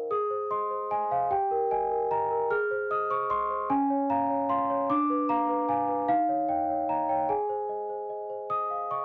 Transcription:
Already playing: A#4 C5 D#5 F5
0.11 G#4 D#6
0.30 C5
0.51 D#5 C6
0.71 C5
0.91 D#5 G#5
1.11 C5 F5
1.31 G4 G5
1.51 A#4
1.71 D#5 G#5
1.91 A#4
2.11 D#5 A#5
2.31 A#4
2.51 G#4 F6
2.71 C5
2.91 D#5 D#6
3.10 C5 C#6
3.30 D#5 C6
3.50 C5
3.70 C#4 G#5
3.90 C#5
4.10 F5 A#5
4.30 C#5
4.49 F5 C6
4.70 C#5
4.90 D4 D6
5.10 B4
5.29 F5 A#5
5.49 B4
5.69 F5 G#5
5.88 B4
6.09 D#4 F5
6.29 C#5
6.49 D#5 G5
6.69 C#5
6.89 D#5 A#5
7.09 C#5 G5
7.29 G#4 G#5
7.49 C5
7.69 D#5
7.89 C5
8.09 D#5
8.30 C5
8.50 D#5 D#6
8.70 F5
8.91 D#5 C#6

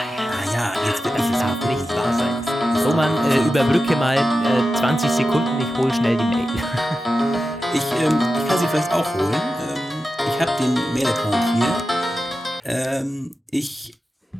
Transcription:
Already playing: B2
0.18 A3
0.32 C#4
0.47 D#4
0.75 G#2 E4
0.90 C#4
1.05 C#3 B3
1.19 A#3
1.33 B2 B3
1.48 C#4
1.61 C#3 F4
1.89 G#2 D#4
2.04 A#2
2.19 B2 C#4
2.47 C#3 E4
2.61 A#2
2.75 G#2 D#4
2.89 F#2
3.03 G#2 C#4
3.17 A#2
3.31 F#2 D#4 D#5
3.59 C#3 A#3
3.73 C#4
3.88 B2 D#4
4.16 A#2 F4 D5
4.31 D4
4.45 G#2 A#3
4.59 G#3
4.74 F#2 A#3
4.89 B3
5.03 D#2 A#3 D#5
5.17 G#3
5.32 A#3
5.46 B3
5.60 C#4
5.75 B3
5.90 A#3
6.04 G#3
6.19 A#3
6.34 B3
6.48 C#4
6.63 D#4
6.77 D#3 F#4 A#4
7.05 A#2
7.20 C#3
7.34 D#3
7.62 F3 G#4 B4
7.77 C#3
7.91 B2 C#5
8.06 A#2
8.21 B2 D#5
8.35 C#3
8.49 D3 F4 D5
8.63 D#3
8.77 F3
8.91 F#3
9.05 F3
9.19 D3
9.33 D#3 F#4 C#5
9.76 B4
9.90 C#5
10.05 D#5
10.19 C#3 F4 A#4
10.47 D#4 F4
10.62 G#4
10.76 C#4 A#4
11.05 D#3 C4 C5
11.18 G#4
11.32 F3 A#3 F#4
11.47 F4
11.61 F#3 D#4 F#4
11.75 G#4
11.89 F3 C4 A4
12.03 A#4
12.17 C5
12.31 C#5
12.45 C5

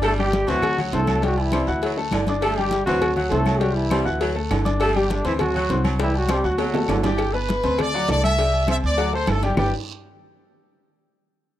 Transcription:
Already playing: G1 D4 D5 D6
0.02 G3 A4, cowbell, high conga, low agogo, long guiro, claves
0.06 A3
0.18 G3 G4 G5, high conga, low agogo
0.32 cowbell, high conga, low timbale, short guiro
0.47 D2 E3 F#3 C4 F#4 C5 C6, cowbell, high conga, low agogo, short guiro
0.62 cowbell, high conga, low conga, low agogo, long guiro, claves
0.78 F#3 F#4 F#5 F#6, high conga, low conga
0.92 C2 A3 C4 A4 C5 C6, cowbell, high conga, low timbale, low agogo, short guiro
1.07 F#3, high conga, low agogo, short guiro, claves
1.22 F#3 G3 F#4 G4 G5, cowbell, high conga, long guiro
1.37 E3 E4, high conga, low agogo
1.52 G3 C4 C5 C6, cowbell, high conga, low timbale, low agogo, short guiro, claves
1.67 D2 F#4 F#5 F#6, high conga, short guiro
1.82 F#3, cowbell, high conga, low agogo, long guiro
1.97 A3 A4 A5, high conga
2.11 G1 D3, cowbell, high conga, low timbale, low agogo, short guiro, claves
2.27 D4 D5 D6, cowbell, high conga, low agogo, short guiro
2.41 G3 A3 A4, cowbell, low agogo, long guiro, claves
2.57 G3 G4 G5, high conga, low agogo
2.71 cowbell, high conga, low timbale, short guiro
2.85 D2 E3 F#3 C4 F#4 C5 C6, cowbell, high conga, low agogo, short guiro
3.02 cowbell, high conga, low conga, low agogo, long guiro, claves
3.15 F#3 F#4 F#5 F#6, high conga, low conga
3.30 C2 A3 C4 A4 C5 C6, cowbell, low timbale, low agogo, short guiro
3.45 F#3, high conga, low agogo, short guiro, claves
3.60 F#3 G3 F#4 G4 G5, cowbell, long guiro
3.74 E3 E4, high conga, low agogo
3.90 G3 C4 C5 C6, cowbell, high conga, low timbale, low agogo, short guiro, claves
4.05 D2 F#4 F#5 F#6, high conga, short guiro
4.21 F#3, cowbell, high conga, low agogo, long guiro
4.35 A3 A4 A5, high conga
4.50 G1 D3, cowbell, high conga, low timbale, low agogo, short guiro, claves
4.65 D4 D5 D6, cowbell, high conga, low agogo, short guiro
4.80 G3 A3 A4, cowbell, high conga, low agogo, long guiro, claves
4.95 G3 G4 G5, high conga, low agogo
5.10 D3 D4, cowbell, high conga, low timbale, short guiro
5.24 D2 E3 C4 E4 C5 C6, cowbell, high conga, low agogo, short guiro
5.39 F#3 F#4, cowbell, high conga, low conga, low agogo, long guiro, claves
5.54 F#3 F#4 F#5 F#6, high conga, low conga
5.70 C2 C4 C5 C6, cowbell, high conga, low timbale, low agogo, short guiro
5.84 F#3, high conga, low agogo, short guiro, claves
6.00 E3 G3 E4 G4 G5, cowbell, high bongo, long guiro
6.14 F#3 F#4, high conga, low agogo
6.29 G3 C4 C5 C6, cowbell, high bongo, high conga, low timbale, low agogo, short guiro, claves
6.33 G3 G4
6.44 D2 F#3 F#4 F#5 F#6, high conga, short guiro
6.58 F#3, cowbell, high conga, high timbale, low agogo, long guiro
6.74 A3 A4 A5, low bongo, high conga, high timbale
6.88 G1 D3, cowbell, low bongo, high conga, low timbale, low agogo, short guiro, claves
7.03 D4 G4 D5 D6, cowbell, low bongo, high conga, low timbale, low agogo, short guiro
7.18 cowbell, high conga, low agogo, long guiro, claves
7.33 B3 B4 B5, high conga, low agogo
7.48 cowbell, high conga, low timbale, short guiro
7.64 D2 C4 C5 C6, cowbell, high conga, low agogo, short guiro
7.78 D5, cowbell, high conga, low conga, low agogo, long guiro, claves
7.94 F#3 F#4 F#5, high conga
8.08 C2 A3 A4 D5 A5, cowbell, high conga, low timbale, low agogo, short guiro
8.24 E5, high conga, low agogo, short guiro, claves
8.39 G3 G4 G5, cowbell, high conga, long guiro
8.54 high conga, low agogo
8.67 C4 C5 E5 C6, cowbell, high conga, low timbale, low agogo, short guiro, claves
8.83 D2 D5, high conga, short guiro
8.97 F#3 F#4 F#5, cowbell, high conga, low agogo, long guiro
9.13 A3 A4 C5 A5, high conga
9.27 G1 A4, cowbell, high conga, low timbale, low agogo, short guiro, claves
9.42 G3 G4 G5, cowbell, high conga, low agogo, short guiro
9.57 G1 G3 D4 G4 B4 D5 G5, low bongo, low conga, low timbale, long guiro, claves

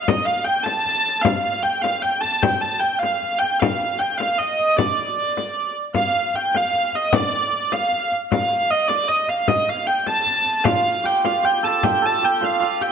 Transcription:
0.08 D#5, frame drum
0.25 F5, frame drum
0.45 G5, frame drum
0.64 A5, frame drum
0.86 frame drum
1.21 F5, frame drum
1.45 frame drum
1.63 G5, frame drum
1.82 F5, frame drum
2.02 G5, frame drum
2.21 A5, frame drum
2.42 G5, frame drum
2.61 A5, frame drum
2.80 G5
2.84 frame drum
2.99 F5, frame drum
3.23 frame drum
3.39 G5, frame drum
3.60 F5, frame drum
3.81 frame drum
3.99 G5, frame drum
4.18 F5, frame drum
4.39 D#5, frame drum
4.59 frame drum
4.77 D5, frame drum
4.99 frame drum
5.37 frame drum
5.94 F5, frame drum
6.15 frame drum
6.34 G5, frame drum
6.55 F5, frame drum
6.73 frame drum
6.93 D#5, frame drum
7.13 D5, frame drum
7.33 frame drum
7.52 frame drum
7.72 F5, frame drum
7.92 frame drum
8.12 frame drum
8.32 F5, frame drum
8.51 frame drum
8.71 D#5, frame drum
8.88 D5, frame drum
9.08 D#5, frame drum
9.28 F5, frame drum
9.48 D#5, frame drum
9.68 F5, frame drum
9.87 G5
10.07 A5, frame drum
10.26 frame drum
10.46 frame drum
10.64 F4 F5, frame drum
10.85 frame drum
11.04 G4 G5, frame drum
11.25 F4 F5, frame drum
11.43 G4 G5, frame drum
11.63 A4 A5, frame drum
11.83 G4 G5, frame drum
12.02 A4 A5, frame drum
12.22 G4 G5, frame drum
12.41 F4 F5, frame drum
12.60 F4 F5, frame drum
12.81 G4 G5, frame drum

